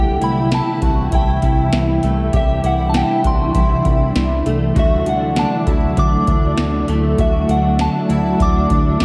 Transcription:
Already playing: analog synth bass C2, ambient pad C3 E3 G3 E4, twelve-string acoustic guitar G4, synth bell G5
0.21 analog synth bass C2, twelve-string acoustic guitar E4, synth bell B5, closed hi-hat
0.51 twelve-string acoustic guitar E4, synth bell A5, snare, closed hi-hat
0.82 analog synth bass C2, twelve-string acoustic guitar F#4, kick, closed hi-hat
1.12 analog synth bass C2, twelve-string acoustic guitar E4, synth bell G5, kick, closed hi-hat
1.42 analog synth bass C2, twelve-string acoustic guitar E4, kick, closed hi-hat
1.73 analog synth bass C2, snare, closed hi-hat
2.03 analog synth bass C2, twelve-string acoustic guitar A3, closed hi-hat
2.33 analog synth bass C2, ambient pad D4, twelve-string acoustic guitar G4, synth bell E5, kick, closed hi-hat
2.63 analog synth bass C2, twelve-string acoustic guitar E4, synth bell F#5, closed hi-hat
2.89 synth bell A5
2.94 twelve-string acoustic guitar E4, synth bell G5, snare, closed hi-hat
3.24 analog synth bass C2, twelve-string acoustic guitar F#4, synth bell C6, kick, closed hi-hat
3.55 analog synth bass C2, twelve-string acoustic guitar E4, kick, closed hi-hat
3.85 analog synth bass C2, twelve-string acoustic guitar E4, kick, closed hi-hat
4.16 analog synth bass C2, snare, closed hi-hat
4.46 analog synth bass C2, twelve-string acoustic guitar A3, closed hi-hat
4.76 analog synth bass D2, clean electric guitar D3 A3 E4 F#4 A4, ambient pad D3 F#3 A3 E4, twelve-string acoustic guitar F#4, synth bell E5, kick, closed hi-hat
5.06 analog synth bass D2, twelve-string acoustic guitar D4, synth bell F#5, closed hi-hat
5.36 twelve-string acoustic guitar D4, synth bell A5, snare, closed hi-hat
5.66 analog synth bass D2, twelve-string acoustic guitar E4, clean electric guitar E4 F#4 A4, kick, closed hi-hat
5.96 analog synth bass D2, clean electric guitar A3 E4 F#4 A4, twelve-string acoustic guitar D4, synth bell D6, kick, closed hi-hat
6.27 analog synth bass D2, twelve-string acoustic guitar D4, kick, closed hi-hat
6.57 analog synth bass D2, clean electric guitar A3 E4 F#4 A4, snare, closed hi-hat
6.88 analog synth bass D2, twelve-string acoustic guitar A3, closed hi-hat
7.18 analog synth bass D2, clean electric guitar D3 A3 E4 F#4 A4, twelve-string acoustic guitar F#4, ambient pad F#4, synth bell E5, kick, closed hi-hat
7.49 analog synth bass D2, twelve-string acoustic guitar D4, synth bell F#5, closed hi-hat
7.79 twelve-string acoustic guitar D4, synth bell A5, snare, closed hi-hat
8.09 analog synth bass D2, twelve-string acoustic guitar E4, clean electric guitar E4 F#4 A4, closed hi-hat
8.39 analog synth bass D2, clean electric guitar A3 E4 F#4 A4, twelve-string acoustic guitar D4, synth bell D6, kick, closed hi-hat
8.70 analog synth bass D2, twelve-string acoustic guitar D4, kick, closed hi-hat
8.99 analog synth bass D2, clean electric guitar A3 E4, snare, closed hi-hat

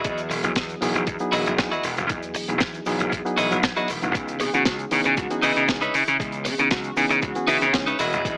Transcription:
Already playing: clean electric guitar E4 F#4 G#4 D#5
0.04 slap bass E2, reed electric piano F#3 B3 E4 G#4 D#5, kick, closed hi-hat, shaker
0.18 closed hi-hat, shaker
0.30 slap bass E1, muted clean electric guitar stroke, open hi-hat, shaker
0.43 slap bass E1, reed electric piano F#3 B3 E4 G#4 D#5, muted clean electric guitar stroke, closed hi-hat, shaker
0.56 slap bass E2, kick, snare, closed hi-hat, shaker
0.69 closed hi-hat, shaker
0.81 slap bass E1, reed electric piano F#3 B3 D#4 E4 G#4, open hi-hat, shaker
0.94 slap bass E1, muted clean electric guitar stroke, closed hi-hat, shaker
1.06 slap bass E2, muted clean electric guitar stroke, kick, closed hi-hat, shaker
1.19 reed electric piano F#3 B3 D#4 E4 G#4, closed hi-hat, shaker
1.32 slap bass E1, clean electric guitar E4 F#4 G#4 D#5, open hi-hat, shaker
1.46 slap bass E1, closed hi-hat, shaker
1.58 slap bass E2, reed electric piano F#3 B3 D#4 E4 G#4, kick, snare, closed hi-hat, shaker
1.71 clean electric guitar E4 F#4 G#4 D#5, closed hi-hat, shaker
1.83 slap bass E1, open hi-hat, shaker
1.97 slap bass E1, muted clean electric guitar stroke, closed hi-hat, shaker
2.09 slap bass E2, reed electric piano F#3 B3 E4 G#4 D#5, kick, closed hi-hat, shaker
2.23 closed hi-hat, shaker
2.34 slap bass E1, muted clean electric guitar stroke, open hi-hat, shaker
2.48 slap bass E1, reed electric piano F#3 B3 D#4 E4 G#4, muted clean electric guitar stroke, closed hi-hat, shaker
2.60 slap bass E2, kick, snare, closed hi-hat, shaker
2.74 closed hi-hat, shaker
2.86 slap bass E1, reed electric piano F#3 B3 D#4 E4 G#4, open hi-hat, shaker
2.99 slap bass E1, muted clean electric guitar stroke, closed hi-hat, shaker
3.12 slap bass E2, muted clean electric guitar stroke, kick, closed hi-hat, shaker
3.25 reed electric piano F#3 B3 D#4 E4 G#4, closed hi-hat, shaker
3.37 slap bass E1, clean electric guitar E4 F#4 G#4 D#5, open hi-hat, shaker
3.51 slap bass E1, reed electric piano F#3 B3 D#4 E4 F#4, closed hi-hat, shaker
3.63 slap bass E2, kick, snare, closed hi-hat, shaker
3.76 reed electric piano F#3 B3 D#4 E4 F#4, clean electric guitar E4 F#4 G#4 D#5, closed hi-hat, shaker
3.88 slap bass E1, open hi-hat, shaker
4.02 slap bass E1, reed electric piano F#3 B3 D#4 E4 F#4, muted clean electric guitar stroke, closed hi-hat, shaker
4.14 slap bass C#2, reed electric piano E3 B3 C#4 D#4 G#4, kick, closed hi-hat, shaker
4.28 closed hi-hat, shaker
4.40 slap bass C#3, analog synth lead G#4, muted clean electric guitar stroke, open hi-hat, shaker
4.53 slap bass C#3, reed electric piano E3 B3 C#4 D#4 G#4, analog synth lead F#4, muted clean electric guitar stroke, closed hi-hat, shaker
4.65 slap bass C#2, kick, snare, closed hi-hat, shaker
4.79 closed hi-hat, shaker
4.91 slap bass C#3, reed electric piano E3 B3 C#4 D#4 G#4, open hi-hat, shaker
5.04 slap bass C#3, muted clean electric guitar stroke, closed hi-hat, shaker
5.17 slap bass C#2, analog synth lead F#4, muted clean electric guitar stroke, kick, closed hi-hat, shaker
5.30 reed electric piano E3 B3 C#4 D#4 G#4, closed hi-hat, shaker
5.42 slap bass C#3, clean electric guitar D#4 E4 B4 D#5, open hi-hat, shaker
5.56 slap bass C#3, closed hi-hat, shaker
5.68 slap bass C#2, reed electric piano E3 B3 C#4 D#4 G#4, kick, snare, closed hi-hat, shaker
5.81 clean electric guitar D#4 E4 B4 C#5, closed hi-hat, shaker
5.94 slap bass C#3, analog synth lead E4, open hi-hat, shaker
6.07 slap bass C#3, muted clean electric guitar stroke, closed hi-hat, shaker
6.19 slap bass C#2, reed electric piano E3 B3 C#4 G#4 D#5, kick, closed hi-hat, shaker
6.32 closed hi-hat, shaker
6.45 slap bass C#3, muted clean electric guitar stroke, open hi-hat, shaker
6.58 slap bass C#3, reed electric piano E3 B3 C#4 D#4 G#4, muted clean electric guitar stroke, closed hi-hat, shaker
6.71 slap bass C#2, analog synth lead F#4, kick, snare, closed hi-hat, shaker
6.84 closed hi-hat, shaker
6.96 slap bass C#3, reed electric piano E3 B3 C#4 D#4 G#4, open hi-hat, shaker
7.09 slap bass C#3, muted clean electric guitar stroke, closed hi-hat, shaker
7.22 slap bass C#2, analog synth lead F#4, muted clean electric guitar stroke, kick, closed hi-hat, shaker
7.35 reed electric piano E3 B3 C#4 G#4, closed hi-hat, shaker
7.47 slap bass C#3, clean electric guitar D#4 E4 B4 E5, open hi-hat, shaker
7.61 slap bass C#3, analog synth lead C#4, closed hi-hat, shaker
7.73 slap bass C#2, reed electric piano E3 B3 C#4 D#4 G#4, kick, snare, closed hi-hat, shaker
7.86 clean electric guitar D#4 E4 B4 C#5, closed hi-hat, shaker
7.99 slap bass E1, clean electric guitar E4 F#4 G#4 D#5, open hi-hat, shaker
8.13 slap bass E1, closed hi-hat, shaker
8.25 slap bass E2, reed electric piano F#3 B3 E4 G#4 D#5, kick, closed hi-hat, shaker

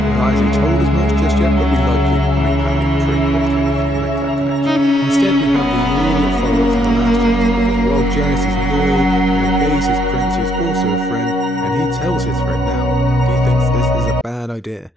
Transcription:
Already playing: analog synth bass C#2, ambient pad C#3 F#3 C#4 G#4 E5 F#5, cello G#3, synth texture A#5
0.78 cello G#3
1.57 cello F#3
2.37 cello E3
4.66 cello D#4
4.75 analog synth bass F#1, ambient pad F#3, cello C#4
5.03 ambient pad A#4
5.56 cello B3
6.38 cello A#3
7.56 ambient pad F#5
7.98 cello F#3
11.20 analog synth bass B1, ambient pad B2, synth texture A#5
11.56 ambient pad C#5
11.60 ambient pad B3
12.71 ambient pad D#5

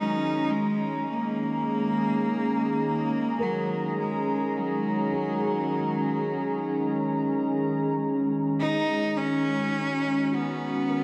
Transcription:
Already playing: ambient pad D#3 F#3 G#3 C#4 A#5, cello D#4, felt piano A#4
0.50 cello G#3, ambient pad G#4
1.09 cello A#3
3.39 cello F#3, felt piano A#4
3.98 cello G#3
4.57 cello F#3
5.13 felt piano G#4
8.48 ambient pad F#4
8.60 cello D#4
9.15 cello C#4, felt piano D#4
10.31 cello B3, felt piano F#4
10.89 felt piano A#4

